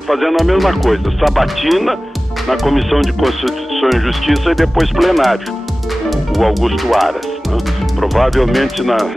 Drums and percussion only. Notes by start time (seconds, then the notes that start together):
0.39 kick, closed hi-hat
0.61 clap
0.76 kick
0.83 closed hi-hat
1.05 kick
1.27 closed hi-hat
1.49 cross-stick, clap
1.71 closed hi-hat
2.15 kick, closed hi-hat
2.37 clap
2.59 closed hi-hat
2.82 kick
3.04 closed hi-hat
3.26 cross-stick, clap
3.48 closed hi-hat
3.84 cross-stick
3.92 kick, closed hi-hat
4.14 clap
4.29 kick
4.36 closed hi-hat
4.58 kick, closed hi-hat
4.80 closed hi-hat
5.02 cross-stick, clap, closed hi-hat
5.17 closed hi-hat
5.24 closed hi-hat
5.46 closed hi-hat
5.68 kick, closed hi-hat
5.83 closed hi-hat
5.91 clap, closed hi-hat
6.13 closed hi-hat
6.35 kick, closed hi-hat
6.57 closed hi-hat
6.79 cross-stick, clap, closed hi-hat
6.93 closed hi-hat
7.01 closed hi-hat
7.23 closed hi-hat
7.45 kick, closed hi-hat
7.60 closed hi-hat
7.67 clap, closed hi-hat
7.82 kick
7.89 closed hi-hat
8.11 kick, closed hi-hat
8.33 closed hi-hat
8.55 cross-stick, clap, closed hi-hat
8.70 closed hi-hat
8.77 closed hi-hat
8.99 closed hi-hat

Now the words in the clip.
fazendo a mesma coisa, sabatina na Comissão de Constituição e Justiça e depois plenário, o, o Augusto Aras. Né? Provavelmente na,